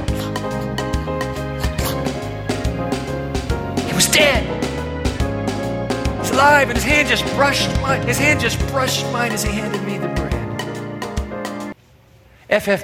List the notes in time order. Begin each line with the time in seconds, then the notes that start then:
Already playing: D#4 D#5
0.08 G#1 G#2 D#3 G#3 C4 D#4 G#4 C5 G#5 C6, kick, closed hi-hat
0.36 cross-stick, closed hi-hat
0.43 C4 D#4 G#4 C5
0.51 C2, closed hi-hat
0.78 C4 D#4 G#4 C5, cross-stick, closed hi-hat
0.93 D#2, kick, closed hi-hat
1.07 C4 D#4 G#4 C5
1.21 C2, cross-stick, closed hi-hat
1.36 C#2 C4 D#4 G#4 C5 D#5, closed hi-hat
1.63 D#2 D#5, kick, cross-stick, closed hi-hat
1.78 C#2 C#3 D#3 F3 C4 C#4 F4 G#4 C5 C#5 F5, kick, closed hi-hat
2.06 snare, closed hi-hat
2.14 C#4 F4 G#4 D#5
2.21 G#1, closed hi-hat
2.49 C#4 F4 G#4 A#4 D#5, snare, closed hi-hat
2.64 A#1 D#3 F3 C4 G#4, kick, closed hi-hat
2.78 C#4 F4 G#4 C5
2.92 C2 C5, snare, closed hi-hat
3.07 C#2 C#4 D#4 G#4 C5, closed hi-hat
3.13 F4
3.34 F1, kick, snare, closed hi-hat
3.49 F#1 F3 G#3 A#3 C#4 F4 F#4 A#4 F#5 A#5, kick, closed hi-hat
3.77 snare, closed hi-hat
3.85 C#4 F4 F#4 A#4
3.93 C#2 A#4, closed hi-hat
4.20 C2 C#4 F4 F#4 C#5, snare, closed hi-hat
4.34 B1 B2 D#3 A3 C#4 B4 D#5 A5 B5, kick, closed hi-hat
4.49 C#4 D#4 A4 B4
4.62 C#2, snare, closed hi-hat
4.77 D#2 C#4 D#4 A4 B4, closed hi-hat
5.05 G1 A4, kick, snare, closed hi-hat
5.20 G#1 G#2 F3 G#3 C#4 F4 G#4 C#5 F5 G#5 C#6, kick, closed hi-hat
5.47 C#5, snare, closed hi-hat
5.54 C#4 F4 G#4 C#5
5.63 A#1, closed hi-hat
5.90 C#4 F4 G#4 C5, snare, closed hi-hat
6.05 G#1 G#2 F#3 A#3 C4 D#5 F#5 C6, kick, closed hi-hat
6.19 D#4 F#4 G#4 C5
6.33 F#1, snare, closed hi-hat
6.47 A#1 D#4 F#4 G#4 D#5, closed hi-hat
6.75 C2 F5, kick, snare, closed hi-hat
6.90 C#2 C#3 C#4 F4 G#4 C5 D#5 F5, kick, snare
7.04 snare
7.18 F3 D#4 C5
7.25 C#4 F4 G#4 C5, snare
7.32 A#1, high tom
7.60 C#4 F4 G#4 C5 C#5, high tom
7.68 mid tom
7.75 G#1 C5, kick
7.89 C#4 F4 G#4 D#5, mid tom
8.02 C2 A#4, mid tom
8.17 D#2 C#4 F4 G#4 B4, mid tom
8.23 C5
8.31 floor tom
8.45 C2, floor tom
8.53 floor tom
8.60 C#2 C#3 F3 G#3 C#4 F4 G#4 C#5, kick, closed hi-hat
8.88 cross-stick, closed hi-hat
8.96 C#4 F4 G#4 C#5
9.02 C#4 F4 A#4, closed hi-hat
9.30 C#4 F4 G#4 D#5, cross-stick, closed hi-hat
9.45 C#4 F4 G#4, kick, closed hi-hat
9.60 C#4 F4 G#4 A4
9.66 A#4
9.74 cross-stick, closed hi-hat
9.89 closed hi-hat
10.02 C#4 F4 G#4 D#5
10.16 kick, cross-stick, closed hi-hat
10.31 A#1 A#2 D3 G#3 D4 F4 G#4 A#4, kick, closed hi-hat
10.59 cross-stick, closed hi-hat
10.66 D4 F4 G#4 A#4
10.74 G#3 D4 F4, closed hi-hat
11.02 D4 F4 G#4 A#4, cross-stick, closed hi-hat
11.17 kick, closed hi-hat
11.31 D4 F4 G#4 C5
11.45 cross-stick, closed hi-hat
11.60 closed hi-hat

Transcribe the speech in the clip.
look, look, look, look. He was dead. He's alive, and his hand just brushed mine. His hand just brushed mine as he handed me the bread. F.F.